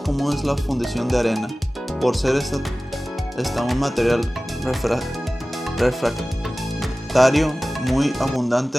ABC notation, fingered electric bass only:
X:1
M:4/4
L:1/16
Q:1/4=115
K:F#dor
V:1 name="Fingered electric bass" clef=bass
z2 G,,,4 G,,, z6 z D,, z | F,,,2 F,,,4 F,,, z3 F,,, z3 F,,, z | z2 E,,,4 E,,, z4 E,,, z2 A,,,2 | A,,,2 A,,,4 A,,, z3 A,,, z3 A,,, z |]